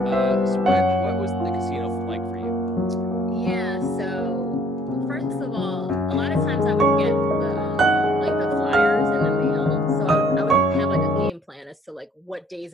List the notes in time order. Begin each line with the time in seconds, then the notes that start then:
Already playing: C2 G3 B3 D5 F#5
0.12 C5 E5
0.30 G3
0.66 F#2 C#5 F#5
1.04 A#3
1.40 F4
1.75 A#3
2.08 F4
2.43 A#3
2.77 F#3
3.11 A#3
3.46 F#3
3.81 C#3
4.18 A#3
4.53 C#3
4.88 C3
5.23 C#3
5.57 F#3
5.89 F#2
6.13 C#3
6.35 D#3
6.59 G#3
6.80 C#4 C#5 C#6
7.06 A#4
7.31 D#4
7.57 G#4
7.79 D#4 F#5 F#6
8.04 G#4
8.28 D#4
8.51 C#4
8.73 G#3 F5 F6
8.98 C#3
9.21 D#3
9.43 C#3
9.66 D#3
9.88 C#3
10.09 D#3 D#5 D#6
10.30 C#3
10.50 F#2 C#5 C#6
10.74 C#3
10.95 D#3
11.16 G#3